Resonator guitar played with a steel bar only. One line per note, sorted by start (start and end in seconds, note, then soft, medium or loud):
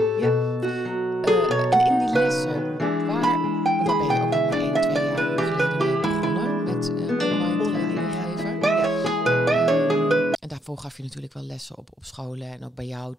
1.27 1.48 G#4 loud
1.51 1.71 C#5 loud
1.72 2.13 F#5 loud
2.15 2.77 B4 medium
3.23 3.64 B5 loud
3.66 3.86 G5 medium
3.89 4.09 B5 medium
4.10 4.30 G5 loud
4.32 4.52 E5 medium
4.52 4.73 D5 medium
4.75 4.95 E5 medium
4.95 5.16 D5 medium
5.17 5.38 B4 medium
5.38 5.59 G4 medium
5.59 5.80 B4 medium
5.81 6.02 G4 medium
6.04 6.22 E4 medium
6.23 6.58 E4 medium
8.63 8.83 E5 loud
8.84 9.04 C#5 medium
9.06 9.26 G#4 loud
9.26 9.47 B4 loud
9.47 9.68 E5 loud
9.68 9.89 C#5 loud
9.90 10.11 G#4 medium
10.11 10.32 B4 medium